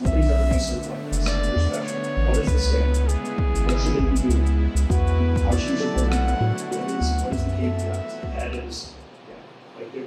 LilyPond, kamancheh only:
\new Staff \with { instrumentName = "Kamancheh" } { \time 4/4 \key b \dorian \tempo 4 = 99 e''4. r8 d''4 cis''4 | b'4 gis'2~ gis'8 r8 | b'4 d''4 fis''4 fis''4 | e''2. r4 | }